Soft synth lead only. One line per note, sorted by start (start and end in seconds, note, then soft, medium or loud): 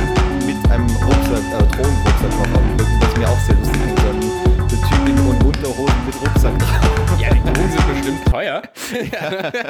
0.06 0.30 F#4 medium
0.30 0.37 C#4 medium
0.41 0.49 C#4 medium
1.02 1.36 C#4 loud
3.03 3.11 A4 medium
3.16 3.23 A4 medium
3.87 4.32 F#4 medium
4.35 4.48 F#4 medium
4.93 5.41 C#4 medium
6.84 6.92 A4 medium
6.97 7.04 A4 medium
7.68 7.92 F#4 medium
7.92 7.99 C#4 medium
8.03 8.11 C#4 medium